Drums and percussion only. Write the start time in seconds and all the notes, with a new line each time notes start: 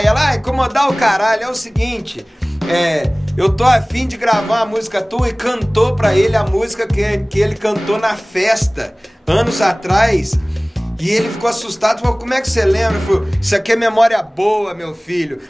0.04 kick, closed hi-hat, cabasa
0.27 closed hi-hat, cabasa
0.47 closed hi-hat
0.70 closed hi-hat, cabasa
0.90 snare, closed hi-hat, cabasa
1.13 closed hi-hat, cabasa
1.33 closed hi-hat
1.56 closed hi-hat, cabasa
1.76 kick, closed hi-hat, cabasa
1.99 closed hi-hat, cabasa
2.19 closed hi-hat
2.42 closed hi-hat, cabasa
2.62 snare, closed hi-hat, cabasa
2.85 closed hi-hat, cabasa
3.04 kick, closed hi-hat
3.28 closed hi-hat, cabasa
3.47 kick, closed hi-hat, cabasa
3.71 closed hi-hat, cabasa
3.90 closed hi-hat
4.13 closed hi-hat, cabasa
4.33 snare, closed hi-hat, cabasa
4.56 closed hi-hat, cabasa
4.76 closed hi-hat
4.99 closed hi-hat, cabasa
5.19 kick, closed hi-hat, cabasa
5.42 closed hi-hat, cabasa
5.61 closed hi-hat
5.85 closed hi-hat, cabasa
6.04 snare, closed hi-hat, cabasa
6.28 closed hi-hat, cabasa
6.47 kick, closed hi-hat
6.70 closed hi-hat, cabasa
6.90 kick, closed hi-hat, cabasa
7.13 closed hi-hat, cabasa
7.33 closed hi-hat
7.56 closed hi-hat, cabasa
7.76 snare, closed hi-hat, cabasa
7.99 closed hi-hat, cabasa
8.18 closed hi-hat
8.42 closed hi-hat, cabasa
8.61 kick, closed hi-hat, cabasa
8.85 closed hi-hat, cabasa
9.04 closed hi-hat
9.27 closed hi-hat, cabasa
9.47 snare, closed hi-hat, cabasa
9.70 closed hi-hat, cabasa
9.90 kick, closed hi-hat
10.13 closed hi-hat, cabasa
10.33 kick, closed hi-hat, cabasa
10.56 closed hi-hat, cabasa
10.76 closed hi-hat
10.99 closed hi-hat, cabasa
11.19 snare, closed hi-hat, cabasa
11.42 closed hi-hat, cabasa
11.62 closed hi-hat
11.85 closed hi-hat, cabasa
12.04 kick, closed hi-hat, cabasa
12.28 closed hi-hat, cabasa
12.47 closed hi-hat
12.70 snare, closed hi-hat, cabasa
12.90 snare, closed hi-hat, cabasa
13.13 closed hi-hat, cabasa
13.33 kick, closed hi-hat